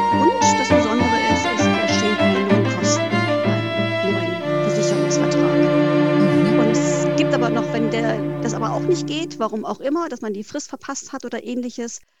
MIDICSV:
0, 0, Header, 1, 5, 480
1, 0, Start_track
1, 0, Key_signature, -1, "minor"
1, 0, Tempo, 592885
1, 570, Time_signature, 6, 3, 24, 8
1, 1531, Tempo, 617284
1, 2491, Tempo, 654308
1, 8125, End_track
2, 0, Start_track
2, 0, Title_t, "Violin"
2, 0, Program_c, 0, 40
2, 0, Note_on_c, 0, 82, 124
2, 324, Note_off_c, 0, 82, 0
2, 328, Note_on_c, 0, 81, 124
2, 393, Note_off_c, 0, 81, 0
2, 568, Note_on_c, 0, 74, 127
2, 633, Note_off_c, 0, 74, 0
2, 810, Note_on_c, 0, 81, 127
2, 1161, Note_off_c, 0, 81, 0
2, 1173, Note_on_c, 0, 77, 127
2, 1220, Note_off_c, 0, 77, 0
2, 1290, Note_on_c, 0, 79, 127
2, 1409, Note_on_c, 0, 76, 127
2, 1421, Note_off_c, 0, 79, 0
2, 1527, Note_on_c, 0, 77, 127
2, 1539, Note_off_c, 0, 76, 0
2, 1755, Note_off_c, 0, 77, 0
2, 1760, Note_on_c, 0, 76, 122
2, 1880, Note_off_c, 0, 76, 0
2, 1887, Note_on_c, 0, 72, 115
2, 1934, Note_off_c, 0, 72, 0
2, 1998, Note_on_c, 0, 74, 127
2, 2047, Note_off_c, 0, 74, 0
2, 2128, Note_on_c, 0, 72, 104
2, 2236, Note_off_c, 0, 72, 0
2, 2241, Note_on_c, 0, 74, 111
2, 2363, Note_off_c, 0, 74, 0
2, 2367, Note_on_c, 0, 76, 114
2, 2417, Note_off_c, 0, 76, 0
2, 2480, Note_on_c, 0, 77, 127
2, 2603, Note_on_c, 0, 74, 113
2, 2614, Note_off_c, 0, 77, 0
2, 2720, Note_on_c, 0, 76, 119
2, 2731, Note_off_c, 0, 74, 0
2, 3441, Note_off_c, 0, 76, 0
2, 3446, Note_on_c, 0, 74, 119
2, 6720, Note_off_c, 0, 74, 0
2, 8125, End_track
3, 0, Start_track
3, 0, Title_t, "Violin"
3, 0, Program_c, 1, 40
3, 0, Note_on_c, 1, 70, 102
3, 331, Note_on_c, 1, 69, 119
3, 343, Note_off_c, 1, 70, 0
3, 573, Note_on_c, 1, 62, 112
3, 586, Note_off_c, 1, 69, 0
3, 806, Note_on_c, 1, 69, 125
3, 818, Note_off_c, 1, 62, 0
3, 1166, Note_on_c, 1, 65, 108
3, 1178, Note_off_c, 1, 69, 0
3, 1288, Note_on_c, 1, 67, 114
3, 1300, Note_off_c, 1, 65, 0
3, 1410, Note_on_c, 1, 64, 111
3, 1423, Note_off_c, 1, 67, 0
3, 1531, Note_on_c, 1, 65, 118
3, 1543, Note_off_c, 1, 64, 0
3, 1756, Note_off_c, 1, 65, 0
3, 1760, Note_on_c, 1, 64, 95
3, 1809, Note_off_c, 1, 64, 0
3, 1879, Note_on_c, 1, 60, 102
3, 1928, Note_off_c, 1, 60, 0
3, 1998, Note_on_c, 1, 62, 111
3, 2048, Note_off_c, 1, 62, 0
3, 2119, Note_on_c, 1, 60, 92
3, 2169, Note_off_c, 1, 60, 0
3, 2237, Note_on_c, 1, 62, 108
3, 2363, Note_on_c, 1, 64, 102
3, 2374, Note_off_c, 1, 62, 0
3, 2481, Note_off_c, 1, 64, 0
3, 2485, Note_on_c, 1, 65, 93
3, 2596, Note_off_c, 1, 65, 0
3, 2601, Note_on_c, 1, 62, 98
3, 2649, Note_off_c, 1, 62, 0
3, 2720, Note_on_c, 1, 64, 98
3, 3433, Note_off_c, 1, 64, 0
3, 3451, Note_on_c, 1, 62, 97
3, 6725, Note_off_c, 1, 62, 0
3, 8125, End_track
4, 0, Start_track
4, 0, Title_t, "Viola"
4, 0, Program_c, 2, 41
4, 96, Note_on_c, 2, 62, 83
4, 161, Note_off_c, 2, 62, 0
4, 332, Note_on_c, 2, 62, 83
4, 397, Note_off_c, 2, 62, 0
4, 573, Note_on_c, 2, 62, 97
4, 638, Note_off_c, 2, 62, 0
4, 809, Note_on_c, 2, 62, 82
4, 874, Note_off_c, 2, 62, 0
4, 1041, Note_on_c, 2, 62, 88
4, 1106, Note_off_c, 2, 62, 0
4, 1283, Note_on_c, 2, 62, 100
4, 1348, Note_off_c, 2, 62, 0
4, 1524, Note_on_c, 2, 62, 88
4, 1587, Note_off_c, 2, 62, 0
4, 1760, Note_on_c, 2, 62, 81
4, 1822, Note_off_c, 2, 62, 0
4, 2002, Note_on_c, 2, 55, 96
4, 2064, Note_off_c, 2, 55, 0
4, 2243, Note_on_c, 2, 55, 75
4, 2305, Note_off_c, 2, 55, 0
4, 2480, Note_on_c, 2, 55, 82
4, 2539, Note_off_c, 2, 55, 0
4, 2725, Note_on_c, 2, 55, 87
4, 2784, Note_off_c, 2, 55, 0
4, 2964, Note_on_c, 2, 55, 71
4, 3022, Note_off_c, 2, 55, 0
4, 3206, Note_on_c, 2, 55, 64
4, 3264, Note_off_c, 2, 55, 0
4, 3448, Note_on_c, 2, 53, 93
4, 6722, Note_off_c, 2, 53, 0
4, 8125, End_track
5, 0, Start_track
5, 0, Title_t, "Cello"
5, 0, Program_c, 3, 42
5, 92, Note_on_c, 3, 43, 98
5, 157, Note_off_c, 3, 43, 0
5, 337, Note_on_c, 3, 43, 95
5, 402, Note_off_c, 3, 43, 0
5, 570, Note_on_c, 3, 41, 109
5, 635, Note_off_c, 3, 41, 0
5, 809, Note_on_c, 3, 41, 103
5, 874, Note_off_c, 3, 41, 0
5, 1055, Note_on_c, 3, 41, 99
5, 1120, Note_off_c, 3, 41, 0
5, 1300, Note_on_c, 3, 43, 115
5, 1365, Note_off_c, 3, 43, 0
5, 1535, Note_on_c, 3, 43, 99
5, 1597, Note_off_c, 3, 43, 0
5, 1773, Note_on_c, 3, 43, 98
5, 1835, Note_off_c, 3, 43, 0
5, 2009, Note_on_c, 3, 45, 111
5, 2071, Note_off_c, 3, 45, 0
5, 2249, Note_on_c, 3, 45, 91
5, 2311, Note_off_c, 3, 45, 0
5, 2492, Note_on_c, 3, 45, 89
5, 2550, Note_off_c, 3, 45, 0
5, 2724, Note_on_c, 3, 45, 101
5, 2783, Note_off_c, 3, 45, 0
5, 2964, Note_on_c, 3, 45, 74
5, 3023, Note_off_c, 3, 45, 0
5, 3204, Note_on_c, 3, 45, 76
5, 3262, Note_off_c, 3, 45, 0
5, 3449, Note_on_c, 3, 50, 88
5, 6723, Note_off_c, 3, 50, 0
5, 8125, End_track
0, 0, End_of_file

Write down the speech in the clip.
Und das Besondere ist, es entstehen keine neuen Kosten beim neuen Versicherungsvertrag. Mhm. Und es gibt aber noch, wenn der, das aber auch nicht geht, warum auch immer, dass man die Frist verpasst hat oder ähnliches,